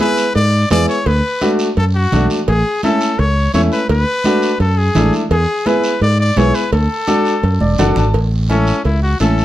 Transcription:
0.00 upright piano B3 E4 G#4, trumpet B4, cowbell, high conga, short guiro
0.17 short guiro
0.35 fingered electric bass G#2, trumpet D5, cowbell, long guiro
0.70 fingered electric bass E2, upright piano B3 E4 G#4, trumpet D5, cowbell, high conga, low timbale, short guiro
0.88 trumpet C#5, short guiro
1.06 fingered electric bass D2, trumpet B4, cowbell, long guiro
1.41 upright piano A3 D4 F#4, cowbell, high conga, short guiro
1.59 short guiro
1.77 fingered electric bass F#2, trumpet A4, cowbell, high conga, long guiro
1.95 trumpet F#4
2.12 fingered electric bass B1, upright piano A3 D4 F#4, cowbell, high conga, low conga, short guiro
2.30 short guiro
2.48 fingered electric bass A1, trumpet G#4, cowbell, high conga, long guiro
2.83 upright piano A3 C#4 E4, trumpet A4, cowbell, high conga, short guiro
3.01 short guiro
3.18 fingered electric bass C#2, trumpet C#5, cowbell, high conga, long guiro
3.54 fingered electric bass E2, upright piano A3 C#4 E4, trumpet C#5, cowbell, high conga, short guiro
3.72 trumpet B4, short guiro
3.89 fingered electric bass D2, trumpet B4, cowbell, high conga, long guiro
4.24 upright piano A3 D4 F#4, cowbell, high conga, short guiro
4.42 short guiro
4.60 fingered electric bass F#2, trumpet A4, cowbell, high conga, long guiro
4.78 trumpet G#4
4.95 fingered electric bass A1, upright piano A3 D4 E4, cowbell, high conga, low conga, low timbale, short guiro
5.13 short guiro
5.31 fingered electric bass E2, trumpet G#4, cowbell, long guiro
5.66 upright piano B3 E4 G#4, trumpet B4, cowbell, high conga, short guiro
5.84 short guiro
6.01 fingered electric bass G#2, trumpet D5, cowbell, high conga, long guiro
6.20 trumpet D5
6.36 fingered electric bass B1, upright piano B3 E4 G#4, trumpet C#5, cowbell, high conga, low timbale, short guiro
6.54 trumpet B4, short guiro
6.72 fingered electric bass D2, trumpet A4, cowbell, high conga, long guiro
7.07 upright piano D4 F#4 A4, cowbell, high conga, short guiro
7.25 short guiro
7.43 fingered electric bass F#2, cowbell, high conga, long guiro
7.60 fingered electric bass E1, upright piano D5, high conga
7.78 fingered electric bass F#1, upright piano D4 F#4 A4 F#5, cowbell, low conga, low timbale, short guiro
7.96 fingered electric bass G#1, upright piano A5, low conga, short guiro
8.14 fingered electric bass A1, cowbell, long guiro
8.49 trumpet C#4, upright piano C#4 E4 A4, cowbell, high conga, short guiro
8.67 short guiro
8.85 fingered electric bass C#2, trumpet E4, cowbell, high conga, long guiro
9.03 trumpet F#4
9.20 fingered electric bass A1, upright piano C#4 E4 A4, trumpet A4, cowbell, high conga, short guiro
9.38 short guiro

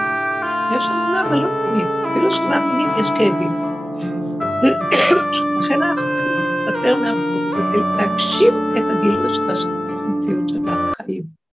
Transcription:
Already playing: harp D2 A2 F4, cor anglais G4
0.03 harp A3
0.43 harp F4, cor anglais F4
0.83 harp A3
1.23 harp C#2, cor anglais A4
1.65 harp G3
2.05 harp E4, cor anglais E4
2.45 harp G3
2.85 harp D2
3.25 harp F3
3.63 harp D4
4.02 harp F3
4.41 harp G2, cor anglais E5
4.80 harp F3, cor anglais D5
5.20 harp D4
5.58 harp F3
5.97 harp D3, cor anglais C5
6.37 harp F3
6.75 harp D4, cor anglais A#4
7.15 harp F3
7.53 harp F#2, cor anglais D5
7.94 harp A3
8.32 harp D4, cor anglais A4
8.70 harp A3
9.08 harp G2
9.48 harp F3
9.88 harp D4
10.28 harp F3
10.65 harp F2, cor anglais D5

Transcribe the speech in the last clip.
יש אמונה, אבל לא תמיד. אפילו שמאמינים יש כאבים. לכן אנחנו צריכים להתפטר מהמקום הזה ולהגשים את הגילוי של השם בתוך המציאות של החיים.